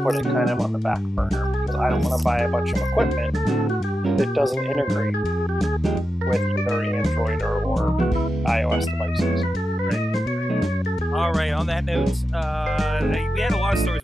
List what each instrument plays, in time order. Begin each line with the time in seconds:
Already playing: tonewheel organ C#3 F#4
0.09 tonewheel organ G#4, ride
0.21 tonewheel organ B2, hollow-body jazz guitar D3, ride
0.25 hollow-body jazz guitar G#3 C#4 F#4, tonewheel organ F#4
0.46 tonewheel organ F#4, snare
0.58 tonewheel organ A2, snare, hi-hat pedal, ride
0.81 ride
0.93 tonewheel organ G2, ride
1.18 kick
1.30 tonewheel organ C2 G4, snare, hi-hat pedal, ride
1.53 tonewheel organ G#4, ride
1.66 tonewheel organ C#2 F#4, ride
1.89 hollow-body jazz guitar F#3 A#3 E4 G#4, tonewheel organ F#4
2.01 tonewheel organ D#2, snare, hi-hat pedal, ride
2.26 snare, ride
2.37 tonewheel organ F2 G#4, ride
2.72 tonewheel organ C2 C5, snare, hi-hat pedal, ride
2.99 hollow-body jazz guitar D3 A3 C4 F#4
3.09 tonewheel organ D2, ride
3.34 tonewheel organ A4, snare
3.45 tonewheel organ A2, hollow-body jazz guitar D3 A3 C4 F#4, snare, hi-hat pedal, ride
3.69 tonewheel organ F#4, ride
3.80 tonewheel organ G2 G4, ride
4.04 hollow-body jazz guitar G3 C#4 F4 A#4
4.17 tonewheel organ A#2 G4, snare, hi-hat pedal, ride
4.39 tonewheel organ A#2
4.53 tonewheel organ C3, ride
4.57 tonewheel organ C5
4.75 tonewheel organ C3
4.87 tonewheel organ G#2, snare, hi-hat pedal, ride
5.14 tonewheel organ G#4
5.24 tonewheel organ F2, ride
5.49 tonewheel organ G4
5.60 tonewheel organ D#2 G#4, snare, hi-hat pedal, ride
5.84 hollow-body jazz guitar F3 G#3 D#4 G4, snare, ride
5.96 tonewheel organ F2, ride
6.21 tonewheel organ A#4
6.31 tonewheel organ G2, snare, hi-hat pedal, ride
6.36 tonewheel organ C5
6.57 tonewheel organ D5
6.67 tonewheel organ G#2 D#5, ride
6.93 tonewheel organ C#5
7.03 tonewheel organ D#2 C5, snare, hi-hat pedal, ride
7.27 tonewheel organ A4, ride
7.38 tonewheel organ G#1, ride
7.43 tonewheel organ G#4
7.65 tonewheel organ C4
7.75 tonewheel organ C2, hi-hat pedal, high tom
7.79 tonewheel organ D#4
7.88 high tom
7.98 hollow-body jazz guitar G#3 B3 E4, tonewheel organ F#4, high tom
8.11 tonewheel organ C#2 E4, kick, crash
8.47 tonewheel organ D#2, snare, hi-hat pedal, ride
8.70 hollow-body jazz guitar G#3 B3 E4, tonewheel organ F#5, ride
8.82 tonewheel organ E2, ride
8.87 tonewheel organ E5
9.08 tonewheel organ D#5
9.18 tonewheel organ F2 C#5, hollow-body jazz guitar G#3 B3 E4, snare, hi-hat pedal, ride
9.41 tonewheel organ B4, ride
9.54 tonewheel organ F#2 A4, ride
9.79 tonewheel organ B4
9.90 tonewheel organ A2 D#5, snare, hi-hat pedal, ride
10.14 tonewheel organ C5, snare, ride
10.26 tonewheel organ B2 C#5, ride
10.49 hollow-body jazz guitar F#3 A3 D#4
10.62 tonewheel organ F#2, snare, hi-hat pedal, ride
10.85 tonewheel organ A4, ride
10.98 tonewheel organ E2 G#4, ride
11.23 tonewheel organ C#5
11.34 tonewheel organ D#2, snare, hi-hat pedal, ride
11.47 snare
11.57 snare, ride
11.69 tonewheel organ C#2, ride
11.93 hollow-body jazz guitar E3 B3 C#4 G#4
12.06 tonewheel organ B1, snare, hi-hat pedal, ride
12.29 ride
12.41 tonewheel organ C2, ride
12.53 tonewheel organ A#1
12.64 tonewheel organ G1 C5
12.77 tonewheel organ G1 A#4, snare, hi-hat pedal, ride
13.00 hollow-body jazz guitar D#3 A3 C4, tonewheel organ G#4, ride
13.13 tonewheel organ F1 A4, ride
13.37 tonewheel organ B4
13.49 tonewheel organ A1 D5, snare, hi-hat pedal, ride
13.72 hollow-body jazz guitar F3 A3 D4, tonewheel organ D#5, kick, ride
13.84 tonewheel organ A#1 D5, ride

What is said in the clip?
put it kind of on the back burner because I don't want to buy a bunch of equipment that doesn't integrate with either Android or, or iOS devices. Right, right. All right. On that note, uh, we had a lot of stories